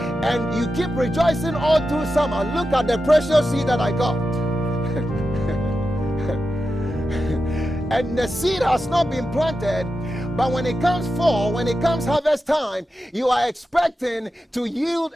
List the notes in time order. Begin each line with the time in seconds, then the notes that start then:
Already playing: A#1 A#2 D3 F3 A#3 A#4 D5 F5
0.61 G5
1.51 A1 A2 F3 C4 D#5 F5 A5
2.62 G5
2.84 F5
3.30 A#1 A#2 D3 F3 A#3 F4 A#4 D5
4.20 F4 A#4 D5
4.87 A#4
5.09 G1 G2 D3 G3 A#3 G4 C5
5.98 D4 G4 A#4
6.67 A4
6.90 D#1 D#2 D#3 G3 A#3 D#4 G4
7.82 F1 F2 D#3 F3 A3
8.31 A4
8.54 C5
8.78 A#1 A#2 D3 F3 A#3 D4 F4 A#4